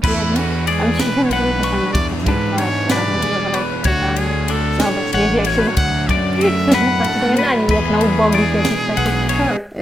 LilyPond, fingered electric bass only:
\new Staff \with { instrumentName = "Fingered electric bass" } { \clef bass \time 6/8 \key e \mixolydian \tempo 4. = 63 e,2 b,,4 | e,8 gis,2 r8 | d,2 a,,4 | d,8 fis,2 r8 |
e,2 b,,4 | }